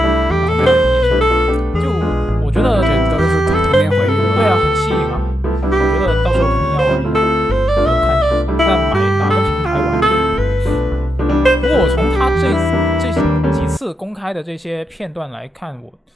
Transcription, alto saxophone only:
0, 0, Header, 1, 2, 480
1, 0, Start_track
1, 0, Key_signature, 0, "major"
1, 0, Tempo, 359497
1, 1614, Time_signature, 4, 2, 24, 8
1, 18384, End_track
2, 0, Start_track
2, 0, Title_t, "Alto saxophone"
2, 0, Program_c, 0, 65
2, 0, Note_on_c, 0, 64, 102
2, 410, Note_on_c, 0, 67, 90
2, 430, Note_off_c, 0, 64, 0
2, 647, Note_on_c, 0, 69, 89
2, 667, Note_off_c, 0, 67, 0
2, 876, Note_off_c, 0, 69, 0
2, 884, Note_on_c, 0, 72, 104
2, 1372, Note_on_c, 0, 71, 99
2, 1392, Note_off_c, 0, 72, 0
2, 1606, Note_off_c, 0, 71, 0
2, 1614, Note_on_c, 0, 69, 102
2, 2060, Note_off_c, 0, 69, 0
2, 2333, Note_on_c, 0, 68, 79
2, 3239, Note_off_c, 0, 68, 0
2, 3769, Note_on_c, 0, 64, 94
2, 4217, Note_off_c, 0, 64, 0
2, 4247, Note_on_c, 0, 67, 91
2, 4729, Note_on_c, 0, 69, 97
2, 4749, Note_off_c, 0, 67, 0
2, 4970, Note_off_c, 0, 69, 0
2, 4984, Note_on_c, 0, 72, 110
2, 5089, Note_off_c, 0, 72, 0
2, 5219, Note_on_c, 0, 71, 92
2, 5453, Note_on_c, 0, 69, 100
2, 5473, Note_off_c, 0, 71, 0
2, 7132, Note_off_c, 0, 69, 0
2, 7635, Note_on_c, 0, 67, 94
2, 8071, Note_off_c, 0, 67, 0
2, 8110, Note_on_c, 0, 71, 83
2, 8355, Note_on_c, 0, 72, 91
2, 8375, Note_off_c, 0, 71, 0
2, 8579, Note_on_c, 0, 73, 92
2, 8599, Note_off_c, 0, 72, 0
2, 9056, Note_off_c, 0, 73, 0
2, 9063, Note_on_c, 0, 72, 95
2, 9282, Note_off_c, 0, 72, 0
2, 9546, Note_on_c, 0, 69, 106
2, 10030, Note_on_c, 0, 72, 93
2, 10050, Note_off_c, 0, 69, 0
2, 10259, Note_on_c, 0, 74, 100
2, 10279, Note_off_c, 0, 72, 0
2, 10494, Note_on_c, 0, 76, 105
2, 10514, Note_off_c, 0, 74, 0
2, 10979, Note_on_c, 0, 74, 93
2, 10999, Note_off_c, 0, 76, 0
2, 11217, Note_off_c, 0, 74, 0
2, 11473, Note_on_c, 0, 64, 100
2, 11912, Note_off_c, 0, 64, 0
2, 11943, Note_on_c, 0, 67, 94
2, 12387, Note_off_c, 0, 67, 0
2, 12420, Note_on_c, 0, 69, 87
2, 12890, Note_on_c, 0, 65, 83
2, 12910, Note_off_c, 0, 69, 0
2, 13371, Note_off_c, 0, 65, 0
2, 13379, Note_on_c, 0, 69, 102
2, 13855, Note_on_c, 0, 71, 84
2, 13876, Note_off_c, 0, 69, 0
2, 14817, Note_off_c, 0, 71, 0
2, 15291, Note_on_c, 0, 72, 113
2, 15401, Note_off_c, 0, 72, 0
2, 15529, Note_on_c, 0, 71, 100
2, 15979, Note_off_c, 0, 71, 0
2, 15989, Note_on_c, 0, 69, 94
2, 16235, Note_on_c, 0, 67, 94
2, 16255, Note_off_c, 0, 69, 0
2, 16722, Note_on_c, 0, 64, 89
2, 16742, Note_off_c, 0, 67, 0
2, 17688, Note_off_c, 0, 64, 0
2, 18384, End_track
0, 0, End_of_file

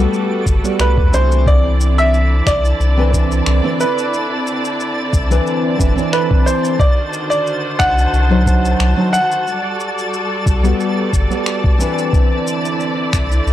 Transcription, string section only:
0, 0, Header, 1, 2, 480
1, 0, Start_track
1, 0, Tempo, 666667
1, 1054, Time_signature, 4, 2, 24, 8
1, 9741, End_track
2, 0, Start_track
2, 0, Title_t, "String section"
2, 0, Program_c, 0, 48
2, 0, Note_on_c, 0, 55, 74
2, 0, Note_on_c, 0, 57, 77
2, 0, Note_on_c, 0, 66, 89
2, 0, Note_on_c, 0, 69, 92
2, 1027, Note_off_c, 0, 66, 0
2, 1033, Note_off_c, 0, 55, 0
2, 1033, Note_off_c, 0, 57, 0
2, 1033, Note_off_c, 0, 69, 0
2, 1052, Note_on_c, 0, 74, 87
2, 1053, Note_on_c, 0, 50, 75
2, 1053, Note_on_c, 0, 64, 75
2, 1054, Note_on_c, 0, 60, 72
2, 4864, Note_off_c, 0, 74, 0
2, 4865, Note_off_c, 0, 50, 0
2, 4865, Note_off_c, 0, 60, 0
2, 4865, Note_off_c, 0, 64, 0
2, 4887, Note_on_c, 0, 51, 81
2, 4888, Note_on_c, 0, 66, 71
2, 4888, Note_on_c, 0, 72, 90
2, 4889, Note_on_c, 0, 50, 72
2, 6792, Note_off_c, 0, 50, 0
2, 6792, Note_off_c, 0, 51, 0
2, 6792, Note_off_c, 0, 72, 0
2, 6809, Note_on_c, 0, 55, 82
2, 6809, Note_on_c, 0, 69, 69
2, 6809, Note_on_c, 0, 74, 94
2, 8702, Note_off_c, 0, 66, 0
2, 8712, Note_off_c, 0, 55, 0
2, 8712, Note_off_c, 0, 69, 0
2, 8732, Note_on_c, 0, 50, 79
2, 8733, Note_on_c, 0, 60, 71
2, 8734, Note_on_c, 0, 64, 73
2, 9741, Note_off_c, 0, 50, 0
2, 9741, Note_off_c, 0, 60, 0
2, 9741, Note_off_c, 0, 64, 0
2, 9741, Note_off_c, 0, 74, 0
2, 9741, End_track
0, 0, End_of_file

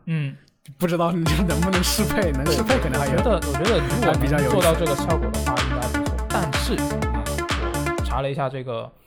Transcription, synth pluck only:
0, 0, Header, 1, 2, 480
1, 0, Start_track
1, 0, Key_signature, -1, "minor"
1, 0, Tempo, 480000
1, 1264, Time_signature, 4, 2, 24, 8
1, 8211, End_track
2, 0, Start_track
2, 0, Title_t, "Synth pluck"
2, 0, Program_c, 0, 84
2, 1263, Note_on_c, 0, 65, 98
2, 1334, Note_off_c, 0, 65, 0
2, 1384, Note_on_c, 0, 57, 62
2, 1454, Note_off_c, 0, 57, 0
2, 1503, Note_on_c, 0, 57, 64
2, 1574, Note_off_c, 0, 57, 0
2, 1624, Note_on_c, 0, 62, 82
2, 1694, Note_off_c, 0, 62, 0
2, 1742, Note_on_c, 0, 57, 61
2, 1814, Note_off_c, 0, 57, 0
2, 1864, Note_on_c, 0, 62, 83
2, 1934, Note_off_c, 0, 62, 0
2, 1982, Note_on_c, 0, 57, 60
2, 2054, Note_off_c, 0, 57, 0
2, 2104, Note_on_c, 0, 62, 92
2, 2174, Note_off_c, 0, 62, 0
2, 2223, Note_on_c, 0, 57, 64
2, 2294, Note_off_c, 0, 57, 0
2, 2344, Note_on_c, 0, 57, 64
2, 2414, Note_off_c, 0, 57, 0
2, 2462, Note_on_c, 0, 65, 83
2, 2534, Note_off_c, 0, 65, 0
2, 2585, Note_on_c, 0, 57, 61
2, 2655, Note_off_c, 0, 57, 0
2, 2702, Note_on_c, 0, 62, 86
2, 2774, Note_off_c, 0, 62, 0
2, 2824, Note_on_c, 0, 57, 59
2, 2894, Note_off_c, 0, 57, 0
2, 2943, Note_on_c, 0, 62, 90
2, 3015, Note_off_c, 0, 62, 0
2, 3065, Note_on_c, 0, 57, 64
2, 3135, Note_off_c, 0, 57, 0
2, 3182, Note_on_c, 0, 69, 97
2, 3254, Note_off_c, 0, 69, 0
2, 3304, Note_on_c, 0, 62, 62
2, 3374, Note_off_c, 0, 62, 0
2, 3423, Note_on_c, 0, 62, 63
2, 3495, Note_off_c, 0, 62, 0
2, 3544, Note_on_c, 0, 65, 83
2, 3614, Note_off_c, 0, 65, 0
2, 3663, Note_on_c, 0, 62, 62
2, 3735, Note_off_c, 0, 62, 0
2, 3784, Note_on_c, 0, 65, 87
2, 3854, Note_off_c, 0, 65, 0
2, 3902, Note_on_c, 0, 62, 62
2, 3974, Note_off_c, 0, 62, 0
2, 4024, Note_on_c, 0, 65, 96
2, 4094, Note_off_c, 0, 65, 0
2, 4142, Note_on_c, 0, 62, 60
2, 4214, Note_off_c, 0, 62, 0
2, 4265, Note_on_c, 0, 62, 61
2, 4335, Note_off_c, 0, 62, 0
2, 4383, Note_on_c, 0, 69, 91
2, 4454, Note_off_c, 0, 69, 0
2, 4505, Note_on_c, 0, 62, 65
2, 4575, Note_off_c, 0, 62, 0
2, 4623, Note_on_c, 0, 65, 87
2, 4694, Note_off_c, 0, 65, 0
2, 4744, Note_on_c, 0, 62, 62
2, 4815, Note_off_c, 0, 62, 0
2, 4864, Note_on_c, 0, 65, 92
2, 4935, Note_off_c, 0, 65, 0
2, 4985, Note_on_c, 0, 62, 59
2, 5055, Note_off_c, 0, 62, 0
2, 5104, Note_on_c, 0, 65, 95
2, 5175, Note_off_c, 0, 65, 0
2, 5225, Note_on_c, 0, 57, 63
2, 5295, Note_off_c, 0, 57, 0
2, 5343, Note_on_c, 0, 57, 64
2, 5415, Note_off_c, 0, 57, 0
2, 5465, Note_on_c, 0, 62, 83
2, 5535, Note_off_c, 0, 62, 0
2, 5584, Note_on_c, 0, 57, 65
2, 5655, Note_off_c, 0, 57, 0
2, 5705, Note_on_c, 0, 62, 86
2, 5775, Note_off_c, 0, 62, 0
2, 5823, Note_on_c, 0, 57, 62
2, 5895, Note_off_c, 0, 57, 0
2, 5944, Note_on_c, 0, 62, 91
2, 6014, Note_off_c, 0, 62, 0
2, 6062, Note_on_c, 0, 57, 63
2, 6134, Note_off_c, 0, 57, 0
2, 6183, Note_on_c, 0, 57, 63
2, 6254, Note_off_c, 0, 57, 0
2, 6302, Note_on_c, 0, 65, 88
2, 6374, Note_off_c, 0, 65, 0
2, 6424, Note_on_c, 0, 57, 64
2, 6494, Note_off_c, 0, 57, 0
2, 6543, Note_on_c, 0, 62, 86
2, 6614, Note_off_c, 0, 62, 0
2, 6663, Note_on_c, 0, 57, 62
2, 6734, Note_off_c, 0, 57, 0
2, 6782, Note_on_c, 0, 62, 92
2, 6854, Note_off_c, 0, 62, 0
2, 6903, Note_on_c, 0, 57, 63
2, 6974, Note_off_c, 0, 57, 0
2, 7022, Note_on_c, 0, 69, 101
2, 7094, Note_off_c, 0, 69, 0
2, 7144, Note_on_c, 0, 62, 62
2, 7214, Note_off_c, 0, 62, 0
2, 7262, Note_on_c, 0, 62, 66
2, 7334, Note_off_c, 0, 62, 0
2, 7383, Note_on_c, 0, 65, 86
2, 7454, Note_off_c, 0, 65, 0
2, 7502, Note_on_c, 0, 62, 66
2, 7574, Note_off_c, 0, 62, 0
2, 7623, Note_on_c, 0, 65, 86
2, 7694, Note_off_c, 0, 65, 0
2, 7742, Note_on_c, 0, 62, 64
2, 7814, Note_off_c, 0, 62, 0
2, 7864, Note_on_c, 0, 65, 92
2, 7934, Note_off_c, 0, 65, 0
2, 7982, Note_on_c, 0, 62, 62
2, 8054, Note_off_c, 0, 62, 0
2, 8104, Note_on_c, 0, 62, 61
2, 8174, Note_off_c, 0, 62, 0
2, 8211, End_track
0, 0, End_of_file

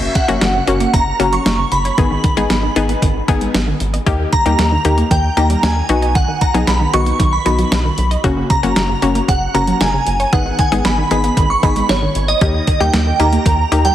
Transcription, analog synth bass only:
0, 0, Header, 1, 2, 480
1, 0, Start_track
1, 0, Key_signature, 5, "minor"
1, 0, Tempo, 521739
1, 1821, Time_signature, 4, 2, 24, 8
1, 12829, End_track
2, 0, Start_track
2, 0, Title_t, "Analog synth bass"
2, 0, Program_c, 0, 38
2, 261, Note_on_c, 0, 30, 90
2, 345, Note_off_c, 0, 30, 0
2, 381, Note_on_c, 0, 30, 98
2, 549, Note_off_c, 0, 30, 0
2, 620, Note_on_c, 0, 30, 97
2, 789, Note_off_c, 0, 30, 0
2, 861, Note_on_c, 0, 30, 103
2, 1029, Note_off_c, 0, 30, 0
2, 1101, Note_on_c, 0, 30, 101
2, 1269, Note_off_c, 0, 30, 0
2, 1340, Note_on_c, 0, 30, 102
2, 1508, Note_off_c, 0, 30, 0
2, 1580, Note_on_c, 0, 30, 99
2, 1749, Note_off_c, 0, 30, 0
2, 1821, Note_on_c, 0, 32, 97
2, 1989, Note_off_c, 0, 32, 0
2, 2180, Note_on_c, 0, 32, 85
2, 2265, Note_off_c, 0, 32, 0
2, 2300, Note_on_c, 0, 32, 102
2, 2468, Note_off_c, 0, 32, 0
2, 2541, Note_on_c, 0, 32, 107
2, 2709, Note_off_c, 0, 32, 0
2, 2780, Note_on_c, 0, 32, 104
2, 2949, Note_off_c, 0, 32, 0
2, 3020, Note_on_c, 0, 32, 94
2, 3188, Note_off_c, 0, 32, 0
2, 3260, Note_on_c, 0, 32, 99
2, 3429, Note_off_c, 0, 32, 0
2, 3501, Note_on_c, 0, 32, 95
2, 3669, Note_off_c, 0, 32, 0
2, 3741, Note_on_c, 0, 39, 105
2, 3909, Note_off_c, 0, 39, 0
2, 4101, Note_on_c, 0, 39, 97
2, 4185, Note_off_c, 0, 39, 0
2, 4221, Note_on_c, 0, 39, 100
2, 4389, Note_off_c, 0, 39, 0
2, 4461, Note_on_c, 0, 39, 99
2, 4629, Note_off_c, 0, 39, 0
2, 4700, Note_on_c, 0, 39, 105
2, 4868, Note_off_c, 0, 39, 0
2, 4940, Note_on_c, 0, 39, 93
2, 5108, Note_off_c, 0, 39, 0
2, 5180, Note_on_c, 0, 39, 92
2, 5348, Note_off_c, 0, 39, 0
2, 5420, Note_on_c, 0, 35, 101
2, 5757, Note_off_c, 0, 35, 0
2, 6020, Note_on_c, 0, 35, 103
2, 6104, Note_off_c, 0, 35, 0
2, 6141, Note_on_c, 0, 35, 106
2, 6309, Note_off_c, 0, 35, 0
2, 6381, Note_on_c, 0, 35, 98
2, 6549, Note_off_c, 0, 35, 0
2, 6620, Note_on_c, 0, 35, 101
2, 6788, Note_off_c, 0, 35, 0
2, 6861, Note_on_c, 0, 35, 91
2, 7029, Note_off_c, 0, 35, 0
2, 7100, Note_on_c, 0, 35, 93
2, 7268, Note_off_c, 0, 35, 0
2, 7340, Note_on_c, 0, 35, 97
2, 7509, Note_off_c, 0, 35, 0
2, 7581, Note_on_c, 0, 30, 110
2, 7749, Note_off_c, 0, 30, 0
2, 7941, Note_on_c, 0, 30, 91
2, 8025, Note_off_c, 0, 30, 0
2, 8061, Note_on_c, 0, 30, 100
2, 8229, Note_off_c, 0, 30, 0
2, 8301, Note_on_c, 0, 30, 101
2, 8469, Note_off_c, 0, 30, 0
2, 8541, Note_on_c, 0, 30, 103
2, 8709, Note_off_c, 0, 30, 0
2, 8781, Note_on_c, 0, 30, 97
2, 8949, Note_off_c, 0, 30, 0
2, 9021, Note_on_c, 0, 30, 97
2, 9189, Note_off_c, 0, 30, 0
2, 9262, Note_on_c, 0, 30, 96
2, 9429, Note_off_c, 0, 30, 0
2, 9501, Note_on_c, 0, 32, 103
2, 9669, Note_off_c, 0, 32, 0
2, 9862, Note_on_c, 0, 32, 88
2, 9945, Note_off_c, 0, 32, 0
2, 9981, Note_on_c, 0, 32, 104
2, 10149, Note_off_c, 0, 32, 0
2, 10221, Note_on_c, 0, 32, 104
2, 10389, Note_off_c, 0, 32, 0
2, 10460, Note_on_c, 0, 32, 108
2, 10629, Note_off_c, 0, 32, 0
2, 10700, Note_on_c, 0, 32, 94
2, 10869, Note_off_c, 0, 32, 0
2, 10941, Note_on_c, 0, 32, 100
2, 11109, Note_off_c, 0, 32, 0
2, 11181, Note_on_c, 0, 32, 95
2, 11349, Note_off_c, 0, 32, 0
2, 11421, Note_on_c, 0, 39, 107
2, 11589, Note_off_c, 0, 39, 0
2, 11780, Note_on_c, 0, 39, 97
2, 11864, Note_off_c, 0, 39, 0
2, 11900, Note_on_c, 0, 39, 100
2, 12068, Note_off_c, 0, 39, 0
2, 12141, Note_on_c, 0, 39, 104
2, 12309, Note_off_c, 0, 39, 0
2, 12381, Note_on_c, 0, 39, 107
2, 12549, Note_off_c, 0, 39, 0
2, 12621, Note_on_c, 0, 39, 101
2, 12789, Note_off_c, 0, 39, 0
2, 12829, End_track
0, 0, End_of_file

